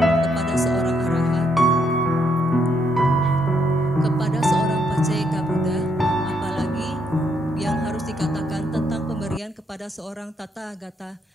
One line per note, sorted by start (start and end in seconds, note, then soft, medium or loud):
0.00 2.92 E2 soft
0.00 1.59 E5 medium
0.53 1.39 B2 soft
1.07 1.88 E3 soft
1.57 2.34 B2 soft
1.57 2.98 C#6 medium
2.06 2.80 E3 soft
2.52 2.99 B2 soft
2.96 5.98 F#1 medium
2.96 4.44 B5 medium
3.47 4.25 F#2 soft
3.96 4.76 D#3 soft
4.43 5.28 F#2 soft
4.43 5.99 A5 medium
4.97 5.81 D#3 soft
5.49 6.03 F#2 soft
5.99 9.24 G#1 soft
5.99 7.64 A5 medium
6.57 7.44 D#2 soft
7.12 7.98 D#3 soft
7.65 8.53 D#2 soft
7.65 9.37 G#5 soft
8.20 9.08 D#3 soft
8.75 9.30 D#2 soft
9.30 9.37 G#1 soft